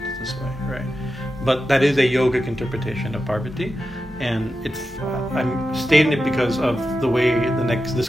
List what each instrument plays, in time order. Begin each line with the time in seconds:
Already playing: clean electric guitar F3 A3 F4
0.00 clean electric guitar A4
0.27 clean electric guitar C3 C5
0.56 clean electric guitar G3
0.87 clean electric guitar G4
1.16 clean electric guitar C5
1.45 clean electric guitar G4
1.74 clean electric guitar G3
2.05 clean electric guitar E4
2.33 clean electric guitar G4
2.63 clean electric guitar C3 A#4
2.92 clean electric guitar G3
3.51 clean electric guitar E3
3.80 clean electric guitar F3 A4
4.09 clean electric guitar A3
4.39 clean electric guitar F4
4.69 clean electric guitar A4
4.98 clean electric guitar C3 C5, trombone G3
5.28 clean electric guitar G3, trombone C4
5.58 clean electric guitar G4
5.88 clean electric guitar G3, trombone E4
6.05 trombone D4
6.16 trombone C4, muted clean electric guitar stroke
6.46 clean electric guitar G3, trombone C4
6.75 clean electric guitar G3, trombone E4
7.05 trombone E4, muted clean electric guitar stroke
7.34 clean electric guitar C3 G3
7.63 clean electric guitar G3
7.92 clean electric guitar D3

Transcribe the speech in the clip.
it this way, right? But that is a yogic interpretation of Parvati and it's I'm stating it because of the way the next this